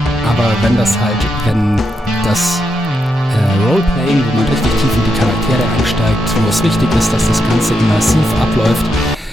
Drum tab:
CC |x---x---x---x---|----------------|x---------------|--------------x-|
RD |----------------|----------------|--x-x-x-x-x-x-x-|x-x-x-x-x-x-x---|
SD |----o-------o---|------------o-oo|o---o---o---o---|o---o---o---o---|
BD |o---o---o---o---|----------------|o-o-----o-o-----|o-o-----o-o---o-|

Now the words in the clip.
Aber wenn das halt, wenn das äh, Roleplaying, wo man richtig tief in die Charaktere einsteigt, wo es wichtig ist, dass das Ganze immersiv abläuft,